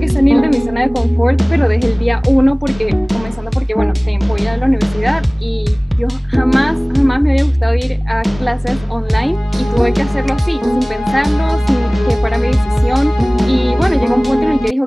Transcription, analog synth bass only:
0.00 0.30 B1 medium
0.35 0.98 D#1 loud
0.97 1.78 D#2 medium
1.83 2.20 A#1 medium
2.25 3.50 E1 loud
3.78 4.35 B1 loud
4.40 5.69 G#1 medium
5.67 7.15 F#1 medium
7.21 7.78 C#2 loud
7.82 8.20 G#1 medium
8.26 9.07 F#1 loud
9.10 10.35 G#1 loud
10.64 11.21 D#1 loud
11.25 14.02 B1 medium
14.07 14.69 D#1 loud

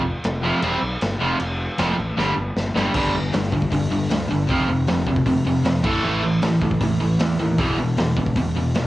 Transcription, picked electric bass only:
0.00 0.12 F1 medium
0.25 0.51 F1 medium
0.63 0.76 E1 medium
0.82 0.96 B1 medium
1.02 1.15 G1 medium
1.21 1.34 F1 loud
1.41 1.67 F1 medium
1.79 1.93 F1 medium
1.98 2.12 A1 medium
2.18 2.31 G1 medium
2.37 2.50 G1 medium
2.56 2.70 G1 medium
2.75 2.88 G1 medium
2.94 3.29 G1 medium
3.33 3.68 G1 medium
3.72 4.07 G1 medium
4.10 4.28 D2 medium
4.30 4.48 G1 medium
4.49 4.67 F1 medium
4.68 4.86 F1 loud
4.88 5.05 F1 medium
5.07 5.24 F1 medium
5.26 5.44 F1 medium
5.45 5.63 F1 loud
5.65 5.83 F2 loud
5.84 6.02 A1 medium
6.04 6.39 A1 medium
6.42 6.77 A1 medium
6.81 7.16 A1 medium
7.20 7.38 E2 medium
7.40 7.57 D#2 loud
7.58 7.76 E1 medium
7.78 7.96 E1 medium
7.98 8.15 E1 medium
8.17 8.34 E1 medium
8.36 8.53 E1 medium
8.56 8.73 E1 medium
8.75 8.86 E2 medium

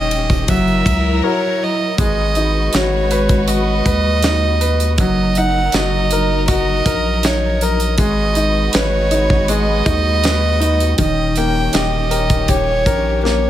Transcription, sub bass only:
0.00 0.50 D#1 medium
0.49 0.83 F#1 loud
0.86 1.22 C#2 medium
1.98 2.69 G#1 loud
2.74 3.82 G#1 medium
3.86 5.00 D#2 medium
4.98 5.70 F#1 loud
5.74 6.82 F#1 loud
6.86 8.00 A#1 medium
7.98 8.69 G#1 loud
8.75 9.83 G#1 medium
9.86 10.95 D#2 medium
10.98 11.69 D#1 loud
11.74 12.88 D#1 medium
12.86 13.49 A#1 medium

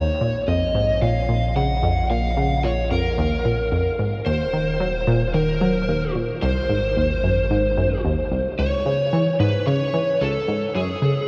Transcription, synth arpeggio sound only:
0.21 0.30 A#2 medium
0.48 0.64 F2 medium
0.75 0.91 G#2 medium
1.02 1.18 A#2 medium
1.29 1.53 A#2 medium
1.56 1.72 C#3 medium
1.83 1.99 F2 medium
2.10 2.34 A#2 medium
2.37 2.61 C#3 medium
2.64 2.80 A#2 medium
2.91 3.07 F2 medium
3.18 3.34 D#2 loud
3.45 3.55 A#2 medium
3.72 3.88 F2 medium
3.99 4.15 G#2 medium
4.26 4.42 D#2 medium
4.53 4.77 D#3 medium
4.80 4.96 F#3 medium
5.07 5.23 A#2 loud
5.34 5.58 D#3 medium
5.61 5.85 F#3 medium
5.88 6.04 D#2 medium
6.15 6.31 A#2 medium
6.42 6.58 C2 loud
6.69 6.79 G#2 medium
6.97 7.12 D#2 medium
7.24 7.39 F#2 medium
7.51 7.66 G#2 medium
7.78 7.93 F#2 medium
8.05 8.14 D#2 medium
8.32 8.41 C2 medium
8.59 8.74 C#2 medium
8.86 9.09 C#3 medium
9.13 9.29 E3 medium
9.40 9.56 G#2 loud
9.67 9.90 C#3 medium
9.94 10.18 E3 medium
10.21 10.37 C#2 medium
10.48 10.64 G#2 medium
10.75 10.91 F#2 loud
11.02 11.11 C#3 medium

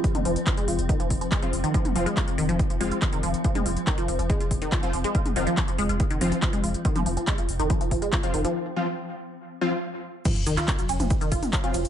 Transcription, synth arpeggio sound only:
0.15 0.19 D#3 loud
0.25 0.32 F3 loud
0.47 0.51 F3 medium
0.57 0.60 G#3 loud
0.68 0.72 F4 medium
0.89 0.93 D#3 loud
1.00 1.06 F3 loud
1.21 1.25 F3 medium
1.32 1.34 G#3 loud
1.42 1.47 F4 medium
1.64 1.68 D#3 loud
1.74 1.81 F3 loud
1.96 2.00 F3 medium
2.06 2.09 G#3 loud
2.17 2.21 F4 medium
2.38 2.42 D#3 loud
2.49 2.55 F3 loud
2.70 2.74 F3 medium
2.81 2.83 G#3 loud
2.91 2.96 F4 medium
3.13 3.17 D#3 loud
3.23 3.30 F3 loud
3.45 3.49 F3 medium
3.55 3.58 G#3 loud
3.66 3.70 F4 medium
3.87 3.91 D#3 loud
3.98 4.04 F3 loud
4.08 4.13 F3 medium
4.19 4.23 F3 medium
4.30 4.32 G#3 loud
4.40 4.45 F4 medium
4.62 4.66 D#3 loud
4.72 4.79 F3 loud
4.83 4.87 F3 medium
4.94 4.98 F3 medium
5.04 5.07 G#3 loud
5.15 5.19 F4 medium
5.36 5.40 D#3 loud
5.47 5.53 F3 loud
5.57 5.62 F3 medium
5.68 5.72 F3 medium
5.78 5.81 G#3 loud
5.89 5.94 F4 medium
6.11 6.15 D#3 loud
6.21 6.28 F3 loud
6.32 6.36 F3 medium
6.42 6.47 F3 medium
6.53 6.56 G#3 loud
6.64 6.68 F4 medium
6.85 6.89 D#3 loud
6.96 7.02 F3 loud
7.06 7.11 F3 medium
7.17 7.21 F3 medium
7.27 7.30 G#3 loud
7.38 7.42 F4 medium
7.59 7.64 D#3 loud
7.70 7.77 F3 loud
7.81 7.85 F3 medium
7.91 7.96 F3 medium
8.02 8.05 G#3 loud
8.13 8.17 F4 medium
8.34 8.38 D#3 medium
8.45 8.51 F3 loud
10.25 10.28 F3 medium
10.46 10.53 D#3 loud
10.57 10.64 F4 loud
10.79 10.83 F#3 medium
10.89 10.92 C#4 medium
11.00 11.02 F3 medium
11.21 11.28 D#3 loud
11.32 11.38 F4 loud
11.53 11.57 F#3 medium
11.64 11.66 C#4 medium
11.74 11.77 F3 medium

